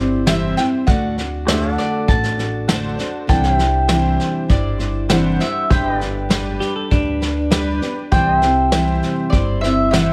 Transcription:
Already playing: G1 C4 E4 G4 C5 D5 E5
0.00 G3
0.26 C3 E3 G3 C4 E4 G4 C5 E5, snare, hi-hat pedal
0.57 G3 C4 E4 C5 G5, snare
0.87 D2 D3 A3 D4 F#4 D5 F#5, kick, snare
1.18 D4 F#4 D5, snare
1.47 D3 A3 D4 F#4 G4 A4 C5 D5 E5, snare, hi-hat pedal
1.72 A4 D5 F#5
1.78 D5, snare
2.08 A1 A3 D4 F#4 D5 A5, kick, snare
2.24 snare
2.37 D4 F#4 D5, snare
2.68 D3 A3 D4 F#4 A4 C5 D5, snare, hi-hat pedal
2.98 D4 F#4 D5, snare
3.27 C2 C3 E3 G3 D4 E4 A4 C5 D5 G5, kick, snare
3.32 F#5
3.44 snare
3.55 G4 C5 E5
3.59 G3 D4 E4, snare
3.88 C3 E3 G3 D4 E4 G4 C5 E5, snare, hi-hat pedal
4.20 snare
4.48 G1 G3 D4 E4 C5 D5, kick, snare
4.78 G3 D4 E4 C5, snare
5.09 C3 E3 G3 D4 E4 G4 C5 F#5, snare, hi-hat pedal
5.39 G3 D4 E4 C5 E5, snare
5.70 G1 G3 D4 G4 B4 C5 E5 G5, kick, snare
5.91 B4
5.98 G4 B4 D5, snare
6.02 D4
6.29 G3 D4 G4 B4 D5, snare, hi-hat pedal
6.60 G4, snare
6.76 A4
6.90 D2 G3 D4 G4 B4, kick, snare
7.21 D4 G4 B4, snare
7.50 G3 D4 G4 B4 D5, snare, hi-hat pedal
7.81 D4 G4 B4, snare
8.12 C2 C3 E3 G3 C4 E4 G4 C5 D5 G5, kick, snare
8.39 E4 C5 E5, snare
8.43 G3 C4
8.71 C3 E3 G3 C4 E4 G4 C5 E5, snare, hi-hat pedal
9.03 snare
9.30 G1 G3 C4 E4 D5, kick, snare
9.35 C5
9.61 C4 E4 C5 E5, snare
9.65 G3
9.91 C3 E3 G3 C4 E4 G4 C5 E5 F#5, snare, hi-hat pedal

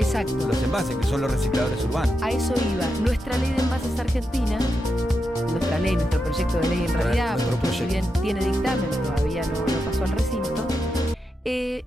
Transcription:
0.01 C2 G3 C4 D#4 G4, kick, closed hi-hat, shaker
0.14 shaker
0.27 C2, closed hi-hat, shaker
0.40 closed hi-hat, shaker
0.52 C2 C5, snare, closed hi-hat, shaker
0.65 shaker
0.78 C2, closed hi-hat, shaker
0.91 A#4, closed hi-hat, shaker
1.03 C2 A4, kick, closed hi-hat, shaker
1.17 shaker
1.28 G1, closed hi-hat, shaker
1.42 closed hi-hat, shaker
1.53 G1, snare, closed hi-hat, shaker
1.66 shaker
1.80 C2, closed hi-hat, shaker
1.91 closed hi-hat, shaker
2.04 D#2 G3 A#3 G4, kick, closed hi-hat, shaker
2.19 shaker
2.30 D#2, closed hi-hat, shaker
2.43 closed hi-hat, shaker
2.56 D#2, snare, closed hi-hat, shaker
2.68 shaker
2.81 D#2, snare, closed hi-hat, shaker
2.94 closed hi-hat, shaker
3.06 D#1, kick, closed hi-hat, shaker
3.20 shaker
3.32 D#2, snare, closed hi-hat, shaker
3.45 closed hi-hat, shaker
3.58 D#2, snare, closed hi-hat, shaker
3.70 shaker
3.83 D#2, closed hi-hat, shaker
3.96 closed hi-hat, shaker
4.08 A#1 F3 D4, kick, closed hi-hat, shaker
4.22 shaker
4.34 A#1, closed hi-hat, shaker
4.46 closed hi-hat, shaker
4.59 A#1, snare, closed hi-hat, shaker
4.72 shaker
4.84 A#1 A#4, closed hi-hat, shaker
4.97 closed hi-hat, shaker
5.10 A#1, kick, closed hi-hat, shaker
5.23 shaker
5.35 A#2, closed hi-hat, shaker
5.48 closed hi-hat, shaker
5.61 F2 D5, snare, closed hi-hat, shaker
5.73 shaker
5.86 A#1, closed hi-hat, shaker
5.98 closed hi-hat, shaker
6.11 A#1 C5, kick, closed hi-hat, shaker
6.25 shaker
6.37 A#1, closed hi-hat, shaker
6.49 closed hi-hat, shaker
6.62 A#1, snare, closed hi-hat, shaker
6.76 shaker
6.88 A#1 A#4, closed hi-hat, shaker
7.01 closed hi-hat, shaker
7.13 A#1, kick, closed hi-hat, shaker
7.27 shaker
7.38 A#2, snare, closed hi-hat, shaker
7.51 closed hi-hat, shaker
7.64 F2, snare, closed hi-hat, shaker
7.77 shaker
7.89 A#1, closed hi-hat, shaker
8.02 closed hi-hat, shaker
8.15 C2 G3 C4 D#4 G4, kick, closed hi-hat, shaker
8.28 shaker
8.41 C2, closed hi-hat, shaker
8.52 closed hi-hat, shaker
8.66 C2 C5, snare, closed hi-hat, shaker
8.78 shaker
8.92 C2, closed hi-hat, shaker
9.04 A#4, closed hi-hat, shaker
9.17 C2 A4, kick, closed hi-hat, shaker
9.30 shaker
9.42 G1, closed hi-hat, shaker
9.55 closed hi-hat, shaker
9.67 G1 G4, snare, closed hi-hat, shaker
9.80 shaker
9.93 C2, closed hi-hat, shaker
10.06 closed hi-hat, shaker
10.18 D#2 A#3 C5, kick, closed hi-hat, shaker
10.31 shaker
10.44 D#2, closed hi-hat, shaker
10.56 closed hi-hat, shaker
10.69 D#2 A#4, snare, closed hi-hat, shaker
10.82 shaker
10.95 D#2, snare, closed hi-hat, shaker
11.07 closed hi-hat, shaker

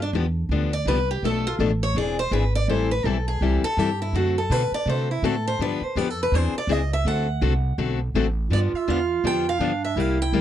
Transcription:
Already playing: G2
0.02 D4
0.13 E2 D3 F3 B3 D4 G4
0.49 D2 D3 F3 B3 D4 G4
0.73 D5
0.85 C2 D3 F3 B3 D4 G4 B4
1.11 G4
1.22 B1 B2 F3 A3 D4 A4
1.47 F4
1.59 A1 B2 F3 A3 D4 A4
1.83 C#5
1.95 E1 E3 C4 D4 G#4 D5
2.19 C5
2.31 G#1 E3 C4 D4 G#4 B4
2.55 D5
2.68 A1 E3 G3 C4 E4 A4 C5
2.91 B4
3.04 B1 E3 G3 C4 E4 A4
3.28 G#4
3.41 C2 E3 G3 C4 E4 G4 A4
3.63 A4, muted upright bass stroke
3.77 G2 E3 G3 C4 E4 G4 A4
4.02 E4
4.13 F#2 D3 A3 C4 F#4 A4
4.38 A4
4.50 B2 D3 A3 C4 F#4 A4 B4
4.72 D5, muted upright bass stroke
4.86 C3 D3 A3 C4 F#4 A4 C5
5.11 E4
5.22 A2 D3 A3 C4 F#4 A4
5.47 C5
5.59 G2 D3 F3 B3 D4 G4 B4
5.81 C5, muted upright bass stroke
5.96 F2 D3 F3 B3 D4 G4 B4
6.10 A4
6.23 B4
6.32 E2 E3 C4 D4 G#4 C5
6.54 muted upright bass stroke
6.58 D5
6.67 C#2 E3 C4 D4 G#4 D#5
6.93 E5
7.05 D2 D3 A3 C4 F#4 A4 F#5
7.41 C2 D3 A3 C4 F#4 A4
7.78 B1 D3 A3 C4 F#4 A4
8.14 A1 D3 A3 C4 F#4 A4
8.50 G2 D3 F3 B3 D4 F4 G4 D5
8.73 E5, muted upright bass stroke
8.88 E2 D3 F3 B3 D4 G4 F5
9.23 F2 D3 F3 B3 D4 G4 G5
9.49 F5
9.59 G2 D3 F3 B3 D4 G4
9.84 E5
9.96 C2 C3 G3 A#3 E4 G4 F5
10.22 G5
10.32 D2 C3 G3 A#3 E4 G4

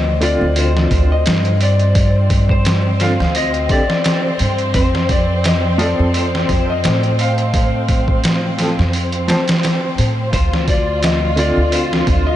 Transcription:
Already playing: D2 C4 C5 D#5
0.21 D3 C4 F4 D5, open hi-hat
0.41 D2
0.56 C5, open hi-hat
0.77 snare
0.91 D2, kick, open hi-hat
1.12 D#5
1.26 G2, snare, open hi-hat
1.45 closed hi-hat
1.61 D5, open hi-hat
1.79 closed hi-hat
1.95 kick, open hi-hat
2.30 kick, open hi-hat
2.49 C5, kick
2.65 snare, open hi-hat
3.00 D3 C4 F4 F5, snare, open hi-hat
3.20 D2, snare
3.35 D#5, open hi-hat
3.54 closed hi-hat
3.69 D3 C4 G4 D5, kick, open hi-hat
3.90 snare
4.04 snare, open hi-hat
4.39 G2, open hi-hat
4.58 closed hi-hat
4.74 F2 C5, kick, open hi-hat
4.95 snare
5.09 D5, kick, open hi-hat
5.44 D#5, snare, open hi-hat
5.78 F3 C4 A4 D5, open hi-hat
5.99 F2
6.14 C5, open hi-hat
6.35 snare
6.49 F2, kick, open hi-hat
6.70 D#5
6.84 A2, snare, open hi-hat
7.03 closed hi-hat
7.19 F5, open hi-hat
7.38 closed hi-hat
7.54 kick, open hi-hat
7.88 kick, open hi-hat
8.08 kick
8.24 snare, open hi-hat
8.58 F3 C4 A4, snare, open hi-hat
8.79 F2, snare
8.93 open hi-hat
9.12 closed hi-hat
9.28 F3 C4 C5, snare, open hi-hat
9.48 snare, open hi-hat
9.63 snare, open hi-hat
9.98 A2, open hi-hat
10.32 D2 F4 C5, kick, open hi-hat
10.53 snare
10.68 D5, kick, open hi-hat
11.03 D#5, snare, open hi-hat
11.36 D3 C4 F4 D5, open hi-hat
11.57 D2
11.72 C5, open hi-hat
11.93 snare
12.07 D2, kick, open hi-hat
12.27 D#5

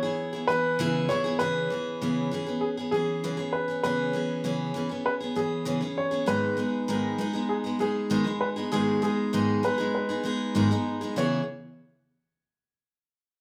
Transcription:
Already playing: C#5
0.03 B3 E4 G#4
0.33 B3 E4 G#4
0.47 E3 B3 E4 B4
0.52 G#4
0.79 C#3 E3 B3 E4 G#4
1.09 E3 B3 E4 G#4 C#5
1.24 B3 E4 G#4
1.39 C#3 E3 B3 C#4 G#4 B4
1.70 E3 B3 C#4 G#4
2.01 C#3 E3 B3 C#4 G#4
2.31 E3 B3 C#4 G#4
2.46 B3 C#4 G#4
2.61 G#4
2.77 B3 C#4 G#4
2.91 E3 B3 C#4 G#4
2.96 G#4
3.24 C#3 E3 B3 C#4 G#4
3.37 B3 C#4 G#4
3.53 B4
3.68 B3 C#4 G#4
3.83 C#3 E3 B3 C#4 G#4 B4
4.13 E3 B3 C#4 G#4
4.44 C#3 E3 B3 C#4 G#4
4.74 E3 B3 C#4 G#4
4.89 B3 C#4 G#4
5.06 B4
5.20 B3 C#4 G#4
5.36 E3 B3 C#4 G#4
5.65 C#3 E3 B3 C#4 G#4
5.81 B3 C#4 G#4
5.98 C#5
6.11 B3 C#4 G#4
6.26 G#2 D#3 G#3 B3 D#4 G#4 B4
6.57 G#3 B3 D#4 G#4
6.88 G#2 D#3 G#3 B3 D#4 G#4
7.18 G#3 B3 D#4 G#4
7.33 G#3 B3 D#4 G#4
7.49 G#4
7.64 G#3 B3 D#4 G#4
7.79 G#3 B3 D#4 G#4
8.10 G#2 D#3 G#3 B3 D#4 G#4
8.24 G#3 B3 D#4 G#4
8.41 B4
8.56 G#3 B3 D#4 G#4
8.72 G#2 D#3 G#3 B3 D#4 G#4
9.02 G#3 B3 D#4 G#4
9.33 G#2 D#3 G#3 B3 D#4 G#4
9.63 G#3 B3 D#4 G#4 B4
9.78 G#3 B3 D#4 G#4
9.95 B4
10.09 G#3 B3 D#4 G#4
10.23 G#3 B3 D#4 G#4
10.55 G#2 D#3 G#3 B3 D#4 G#4
10.71 G#3 B3 D#4 G#4
11.01 G#3 B3 D#4 G#4
11.16 C#3 E3 B3 E4 G#4 C#5

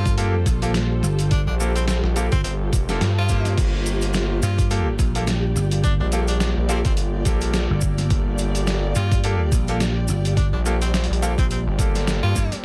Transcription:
Already playing: G2 G3 A#3 F4 G4 A4 C5
0.05 kick, closed hi-hat, maracas
0.18 A#3 F4 G4 A4, closed hi-hat, maracas
0.46 A#1, kick, closed hi-hat, maracas
0.62 A#3 F4 G4 A4, closed hi-hat, maracas
0.74 snare, closed hi-hat, maracas
1.03 G1, snare, maracas
1.19 closed hi-hat, maracas
1.31 D4, kick, closed hi-hat, maracas
1.47 A#1 D4
1.60 A#3 F4 G4 A4, maracas
1.76 C4, closed hi-hat, maracas
1.88 C4, snare, closed hi-hat, maracas
2.03 A#1, snare
2.16 A#3 F4 G4 A4, closed hi-hat, maracas
2.32 G1 C4, kick, closed hi-hat, maracas
2.44 G1 C4, closed hi-hat, maracas
2.73 F1, kick, closed hi-hat, maracas
2.89 A#3 F4 G4 A4, snare, closed hi-hat, maracas
3.01 G2, snare, closed hi-hat, maracas
3.18 F4
3.29 A#3 F4 G4 C5, kick, closed hi-hat, maracas
3.45 snare, closed hi-hat, maracas
3.57 G1 A#3 G4, kick, closed hi-hat, crash, maracas
3.86 closed hi-hat, maracas
4.02 closed hi-hat, maracas
4.13 snare, closed hi-hat, maracas
4.42 G2 F4 D5, closed hi-hat, maracas
4.58 kick, closed hi-hat, maracas
4.71 A#3 F4 G4 A4, closed hi-hat, maracas
4.99 A#1, kick, closed hi-hat, maracas
5.15 A#3 F4 G4 A4, closed hi-hat, maracas
5.27 snare, closed hi-hat, maracas
5.56 G1, snare, maracas
5.71 closed hi-hat, maracas
5.84 D4, kick, closed hi-hat, maracas
6.00 A#1 D4
6.12 A#3 F4 G4 A4, closed hi-hat, maracas
6.28 D4, closed hi-hat, maracas
6.40 D4, snare, closed hi-hat, maracas
6.57 A#1
6.69 A#3 C4 F4 G4 A4, closed hi-hat, maracas
6.85 G1 C4, kick, closed hi-hat, maracas
6.97 closed hi-hat, maracas
7.25 A#1 A#3 F4 G4 A4, kick, closed hi-hat, maracas
7.41 closed hi-hat, maracas
7.54 snare, closed hi-hat, maracas
7.70 G1
7.81 kick, maracas
7.98 snare, closed hi-hat, maracas
8.10 G1, kick, closed hi-hat, maracas
8.38 closed hi-hat, maracas
8.55 closed hi-hat, maracas
8.67 snare, closed hi-hat, maracas
8.95 G2 F4, closed hi-hat, maracas
9.12 kick, closed hi-hat, maracas
9.24 A#3 F4 G4 A4, closed hi-hat, maracas
9.52 A#1, kick, closed hi-hat, maracas
9.68 A#3 F4 G4 A4, closed hi-hat, maracas
9.80 snare, closed hi-hat, maracas
10.08 G1, snare, maracas
10.25 closed hi-hat, maracas
10.37 D4, kick, closed hi-hat, maracas
10.53 A#1 D4
10.66 A#3 F4 G4 A4, closed hi-hat, maracas
10.81 C4, closed hi-hat, maracas
10.94 C4, snare, closed hi-hat, maracas
11.04 closed hi-hat
11.10 A#1, closed hi-hat
11.22 A#3 F4 G4 A4, closed hi-hat, maracas
11.38 A#1 C4, kick, closed hi-hat, maracas
11.51 C4, closed hi-hat, maracas
11.67 G1
11.79 A#3 F4 G4 A4, kick, closed hi-hat, maracas
11.95 snare, closed hi-hat, maracas
12.07 snare, closed hi-hat, maracas
12.23 G2 F4
12.35 G2, kick, closed hi-hat, maracas
12.52 snare, closed hi-hat, maracas

